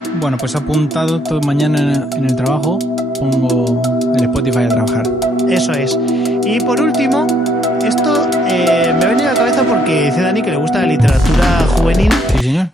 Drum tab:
CC |----------------|----------------|----------------|----------------|
HH |x-x-x-x-x-x-x-x-|x-x-x-x-x-x-x-x-|x-x-x-x-x-x-x-x-|x-x-x-x-x-x-x-x-|
SD |----------------|----------------|----------------|----------------|
T1 |----------------|----------------|----------------|----------------|
T2 |----------------|----------------|----------------|----------------|
BD |----------------|----------------|----------------|----------------|

CC |----------------|----------------|----------------|----------------|
HH |x-x-x-x-x-x-x-x-|x-x-x-x-x-x-x-x-|x-x-x-x-x-x-x-x-|----------------|
SD |----------------|----------------|----------------|----------------|
T1 |----------------|----------------|----------------|------------oo--|
T2 |----------------|----------------|----------------|---------------o|
BD |----------------|----------------|----------------|----------------|

CC |x---------------|
HH |x-x-x-x-x-x-x-x-|
SD |--ooo-o-----o---|
T1 |----------------|
T2 |----------------|
BD |o----------o--o-|